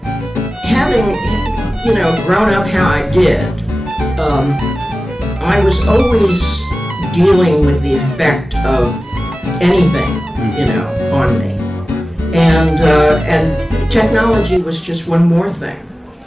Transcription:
X:1
M:4/4
L:1/8
Q:"Swing" 1/4=198
K:Amix
V:1 name="Violin"
g B e f2 f g ^a | b a ^g f g f e ^d | c6 z2 | z a g =f ^f g b a |
g B e g (3f a c' e' d' | c' e' d' =c' ^c' b a ^g | f A =c f2 z3 | g ^g a b c' e =g b |
c' d' (3c' b a g f e c- | c4 z4 | z f e g f g (3f e d | c E ^G B c d e =f |]
V:2 name="Steel-string acoustic guitar"
[C,E,A,CG] z [C,E,A,CG] z [C,E,^A,CF] z [C,E,A,CF] z | [E,B,D^G] z [E,B,DG] z [E,B,DG] z [E,B,DG] z | [C,E,A,CG] z [C,E,A,CG] z [C,E,A,CG] z [C,E,A,CG] z | [D,A,=CFA] z [D,A,CFA] z [D,A,CFA] z [D,A,CFA] z |
[C,E,A,CG] z [C,E,A,CG] z [C,E,A,CG] z [C,E,A,CG] z | [E,B,DG] z [E,B,DG] z [C,E,A,CG] z [C,E,A,CG] z | [D,A,=CFA] z [D,A,CFA] z [D,A,CFA] z [D,A,CFA] z | [C,E,A,CG] z [C,E,A,CG] z [C,E,A,CG] z [C,E,A,CG] z |
[C,E,A,CG] z [C,E,A,CG] z [C,E,A,CG] z [C,E,A,CG] z | [C,E,^A,CF] z [C,E,A,CF] z [C,E,A,CF] z [C,E,A,CF] z | [B,,F,A,DF] z [B,,F,A,DF] z [B,,F,A,DF] z [B,,F,A,DF] z | [E,B,D^G] z [E,B,DG] z [E,B,DG] z [E,B,DG] z |]
V:3 name="Upright bass" clef=bass
A,,,4 F,,,4 | E,,,4 B,,,4 | A,,,2 F,,,2 G,,,2 A,,,2 | D,, z =C,,2 B,,, z _B,,,2 |
A,,,2 B,,,2 C,,2 D,,2 | E,,2 D,,2 A,,2 G,,2 | F,,2 D,,2 =C,,2 B,,,2 | A,,,2 G,,,2 A,,, z B,,,2 |
C,,2 D,,2 E,,2 A,,2 | F,,2 G,,2 F,,2 E,,2 | D,,2 C,,2 B,,,2 A,,,2 | E,,,2 F,,,2 ^G,,,2 B,,,2 |]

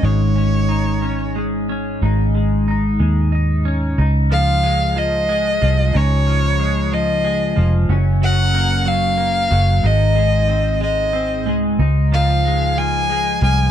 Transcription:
X:1
M:6/8
L:1/8
Q:3/8=61
K:Db
V:1 name="Violin"
d4 z2 | z6 | z f2 e3 | d3 e2 z |
z g2 f3 | e3 e2 z | z f2 a2 a |]
V:2 name="Clean electric guitar" clef=bass
[A,,A,DE] D E D A, D | [A,,E] A, E A, E D | E F, A, F, A, F, | [D,E] F, A, F, A, F, |
[G,,D] G, B, G, B, G, | [A,,E] A, C A, C A, | E F, A, F, A, F, |]
V:3 name="Fingered electric bass" clef=bass
A,,,6 | A,,,3 E,,3 | D,,4- D,, C,, | D,,4- D,, F,,, |
G,,,4- G,,, G,,, | A,,,4- A,,, C,, | D,,4- D,, C,, |]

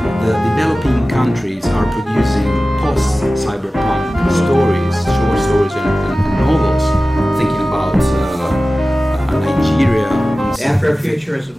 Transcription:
X:1
M:4/4
L:1/16
Q:1/4=114
K:Cm
V:1 name="Bandoneon"
[Ff]2 [Aa]3 [Bb] [Aa]2 z4 [Bb]3 [Aa]- | [Aa]2 [cc']3 [dd'] [cc']2 z4 [Gg]3 [Ff]- | [Ff]2 [Gg]3 [Aa] [Gg]4- [Gg] [Ff]3 [Ee]2- | [Ee]12 [Dd]3 [Cc]- |
[Cc]2 [Ee]3 [Ff] [Ee] [_D_d]6- [Dd] [Cc]2 |]
V:2 name="Upright piano" clef=bass
[F,,C,F,A,F]6 [C,,C,F,A,F]2 [B,,,B,,D,F,B,F]2 z2 [F,,,F,,D,F,B,F]2 z2 | [C,,C,E,A,CA]6 [C,,C,E,A,CA]2 [C,,C,=E,G,CG]2 z2 [G,,,G,,E,G,CG]2 z/2 D,,/2 _E,,/2 =E,,/2 | [F,,F,A,CF]6 [C,,C,F,A,CA]2 [G,,,G,,E,G,CG]2 z2 [G,,,G,,D,G,=B,G]2 z/2 =A,,,/2 _B,,,/2 =B,,,/2 | [C,,C,E,G,CG]6 [G,,,G,,E,G,CG]6 [C,,C,E,G,CG]2 z2 |
[C,,C,E,G,CE]6 [G,,,G,,D,G,CE]2 [E,,_D,E,G,B,E]2 z2 [B,,,B,,D,G,B,E]2 z/2 F,,,/2 ^F,,,/2 z/2 |]
V:3 name="Upright bass" clef=bass
F,,4- F,,3/2 z/2 C,,3/2 z/2 B,,,3/2 z2 z/2 F,,,3/2 z2 z/2 | C,,4- C,,3/2 z/2 C,,3/2 z/2 C,,3/2 z2 z/2 G,,,3/2 z D,,/2 E,,/2 =E,,/2 | F,,4- F,,3/2 z/2 C,,3/2 z/2 G,,,3/2 z2 z/2 G,,,3/2 z =A,,,/2 B,,,/2 =B,,,/2 | C,,4- C,,3/2 z/2 G,,,4- G,,,3/2 z/2 C,,3/2 z2 z/2 |
C,,4- C,,3/2 z/2 G,,,3/2 z/2 E,,3/2 z2 z/2 B,,,3/2 z F,,,/2 ^F,,,/2 z/2 |]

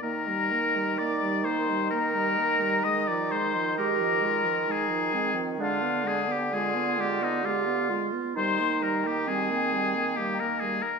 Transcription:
X:1
M:3/4
L:1/16
Q:1/4=65
K:Eb
V:1 name="Flute"
b4 d'2 c'2 b4 | e' d' c'2 b4 a4 | f2 a g a2 g e f3 z | c'2 b g a4 g b a b |]
V:2 name="Oboe"
B4 d2 c2 B4 | e d c2 B4 A4 | F2 A G A2 G E F3 z | c2 B G A4 G B A B |]
V:3 name="Clarinet"
E12- | E4 G2 F2 E2 C2 | D2 z2 F4 G2 F2 | E4 C4 B,4 |]
V:4 name="French horn" clef=bass
B, G, B, G, B, G, B, G, B, G, B, G, | A, F, A, F, A, F, A, F, A, F, A, F, | A, =B, A, B, A, B, A, B, A, B, A, B, | G, B, G, B, G, B, G, B, G, B, G, B, |]
V:5 name="Bassoon" clef=bass
E,12- | E,12 | D,8- D,2 z2 | E,12 |]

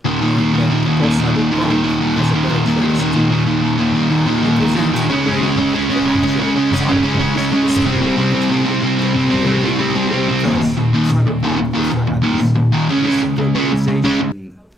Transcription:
X:1
M:4/4
L:1/8
Q:1/4=185
K:Ebmix
V:1 name="Overdriven electric guitar" clef=bass
[E,,B,,E,] [E,,B,,E,] [E,,B,,E,] [E,,B,,E,] [E,,B,,E,] [E,,B,,E,] [E,,B,,E,] [E,,B,,E,] | [E,,B,,E,] [E,,B,,E,] [E,,B,,E,] [E,,B,,E,] [E,,B,,E,] [E,,B,,E,] [E,,B,,E,] [E,,B,,E,] | [E,,B,,E,] [E,,B,,E,] [E,,B,,E,] [E,,B,,E,] [E,,B,,E,] [E,,B,,E,] [E,,B,,E,] [E,,B,,E,] | [E,,B,,E,] [E,,B,,E,] [E,,B,,E,] [E,,B,,E,] [E,,B,,E,] [E,,B,,E,] [E,,B,,E,] [D,A,D] |
[D,A,D] [D,A,D] [D,A,D] [D,A,D] [D,A,D] [D,A,D] [D,A,D] [D,A,D] | [D,A,D] [D,A,D] [D,A,D] [D,A,D] [D,A,D] [D,A,D] [D,A,D] [D,A,D] | [C,G,C] [C,G,C] [C,G,C] [C,G,C] [C,G,C] [C,G,C] [C,G,C] [C,G,C] | [C,G,C] [C,G,C] [C,G,C] [C,G,C] [C,G,C] [C,G,C] [C,G,C] [C,G,C] |
[E,,B,,E,] [E,,B,,] [E,,B,,] [E,,B,,E,] [E,,B,,] [E,,B,,] [E,,B,,E,] [E,,B,,] | [E,,B,,E,] [E,,B,,] [E,,B,,] [E,,B,,E,] [E,,B,,] [E,,B,,] [E,,B,,E,] [D,A,D] | [D,A,D] [D,A,] [D,A,] [D,A,D] [D,A,] [D,A,] [D,A,D] [D,A,] |]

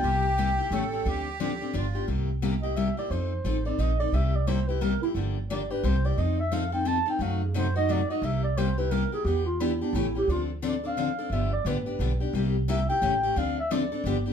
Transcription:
X:1
M:3/4
L:1/16
Q:"Swing" 1/4=176
K:Cmix
V:1 name="Clarinet"
g12- | g8 z4 | z6 _e2 =e2 d2 | c6 d2 _e2 d2 |
e2 d2 c2 =B2 _B2 E2 | z4 d2 =B2 c2 d2 | _e2 =e2 f2 g2 a2 g2 | f2 _A2 c2 ^d2 =d2 ^d2 |
e2 d2 c2 =B2 _B2 _A2 | G2 F2 E2 D2 E2 G2 | F2 z2 d2 f6 | e2 d2 =B6 z2 |
z4 e2 g6 | f2 e2 d6 z2 |]
V:2 name="Accordion"
G8 A4 | G8 F4 | z12 | z12 |
z12 | z12 | z12 | z12 |
z12 | z12 | z12 | z12 |
z12 | z12 |]
V:3 name="Steel-string acoustic guitar"
[C,G,B,EG]2 z2 [C,G,B,EG] z [B,EG]2 [^C,E,A,^CG] z [A,CG]2 | [D,F,CDA]2 z2 [D,F,CDA] z [CDA]2 [D,F,=B,DG] z [B,DG]2 | [C,G,B,EG]2 z2 [C,G,B,EG] z [B,EG]2 [C,G,B,EG] z [B,EG]2 | [F,C_EA]2 z2 [F,CEA] z [CEA]2 [F,CEA] z [CEA]2 |
[C,G,B,EG]2 z2 [C,G,B,EG] z [B,EG]2 [C,G,B,EG] z [B,EG]2 | [D,F,B,DG]2 z2 [D,F,B,DG] z [B,DG]2 [C,G,B,EG] z [B,EG]2 | [F,C_EA]2 z2 [F,CEA] z [CEA]2 [F,CEA] z [CEA]2 | [C,^F,A,^D^F]2 z2 [C,F,A,DF] z [A,DF]2 [C,F,A,DF] z [A,DF]2 |
[C,G,B,EG]2 z2 [C,G,B,EG] z [B,EG]2 [C,G,B,EG] z [B,EG]2 | [E,=B,DG]2 z2 [E,B,DG] z [B,DG]2 [^C,E,A,^CG] z [A,CG]2 | [D,F,CDA]2 z2 [D,F,CDA] z [CDA]2 [D,F,CDA] z [CDA]2 | [D,F,=B,DG]2 z2 [D,F,B,DG] z [B,DG]2 [D,F,B,DG] z [B,DG]2 |
[C,G,B,EG]2 z2 [C,G,B,EG] z [B,EG]2 [^C,E,A,^CG] z [A,CG]2 | [D,F,CDA]2 z2 [D,F,CDA] z [CDA]2 [D,F,=B,DG] z [B,DG]2 |]
V:4 name="Upright bass" clef=bass
C,,8 A,,,4 | D,,8 G,,,4 | C,,12 | F,,4 A,,,4 B,,,4 |
C,,12 | G,,,8 C,,4 | F,,12 | ^F,,12 |
C,,12 | E,,8 A,,,4 | D,,12 | G,,,4 A,,,4 =B,,,4 |
C,,8 A,,,4 | D,,8 G,,,4 |]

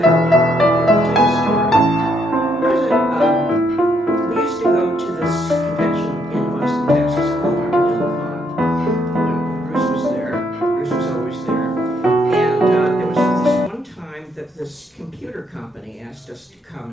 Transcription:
X:1
M:3/4
L:1/8
Q:1/4=106
K:Am
V:1 name="Upright piano"
e e d e ^g2 | a4 B, D | E F E A F2 | E D E2 z B, |
D E z F z2 | B, A, B,2 C D | E F E z2 E | ^F ^G F z B, D |]
V:2 name="Upright piano"
[E,,,E,,] B,, E, ^G, B, G, | [A,,,A,,] E, C [Ec] [Ae] [Eg] | A,,2 [A,C]2 [A,Ce]2 | E,,2 [^G,B,]2 [G,B,E]2 |
D,,2 [F,A,D]2 [F,A,D]2 | E,,2 [E,^G,]2 [E,G,B,]2 | A,,2 [E,A,C]2 [E,A,C]2 | B,,2 [^F,B,D]2 [F,D]2 |]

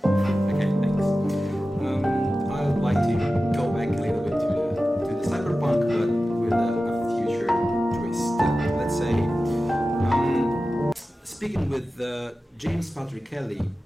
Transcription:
X:1
M:3/4
L:1/16
Q:1/4=66
K:Gm
V:1 name="Felt piano"
c4 d4 g4 | f6 e2 d4 | d4 f4 b4 | a6 g2 b4 |]
V:2 name="Felt piano"
G,, G, D, B, G D G D G B, D, G, | B,, D, B, G D B D B D G B, D, | B,, F, B, F B, B F B F B, F, B, | D,, D, F, B, F B, F B, F B, F, D, |]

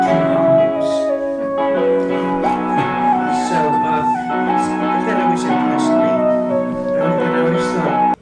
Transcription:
X:1
M:4/4
L:1/16
Q:1/4=88
K:Bmix
V:1 name="Soft synth lead"
e2 e2 d2 c2 c2 B4 g2- | g2 f2 a4 f2 g6 | f2 e2 d2 c2 c2 B4 g2 |]
V:2 name="Clean electric guitar"
[E,F,CEG]3 [CEG]6 [CEG] [F,CEG]2 [F,CEG]2 [F,B,DA]2 | [B,,D,F,B,DA]3 [F,B,DA]6 [F,B,DA] [F,B,DA]2 [F,B,DA]2 [F,B,DA]2 | [B,,D,F,B,DA]3 [F,B,DA]6 [F,B,DA] [F,B,DA]2 [F,B,DA]2 [F,B,DA]2 |]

